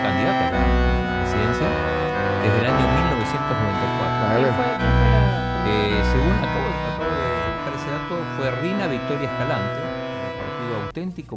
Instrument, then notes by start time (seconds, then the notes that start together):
pipe organ
Already playing: C3 C4 E4 E5
0.25 G5
0.51 B1 B2 B3 F#4 F#5
1.05 F#2
1.32 E5
1.59 D#2 D#5
1.86 B4
2.12 G2 C5
2.39 D#5
2.66 C2 C3 E4 A4 E5
3.19 D3
3.72 B2 F#5
4.24 C3
4.78 B1 B2 E4 B4 G5
5.33 B3
5.89 B1 B2 D#4 B4 F#5
6.16 D#5
6.43 D#3 E5
6.71 D#5
6.99 E2 E3 E4 B4 E5
7.56 D3
8.13 B2
8.69 C3
9.25 B2
9.80 C3
10.37 D3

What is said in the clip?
candidata ya a la presidencia, desde el año 1994. ¿Quién fue, ¿Quién fue la primera? Eh, según acabo, de, acabo de, de buscar ese dato, fue Rina Victoria Escalante por el Partido Auténtico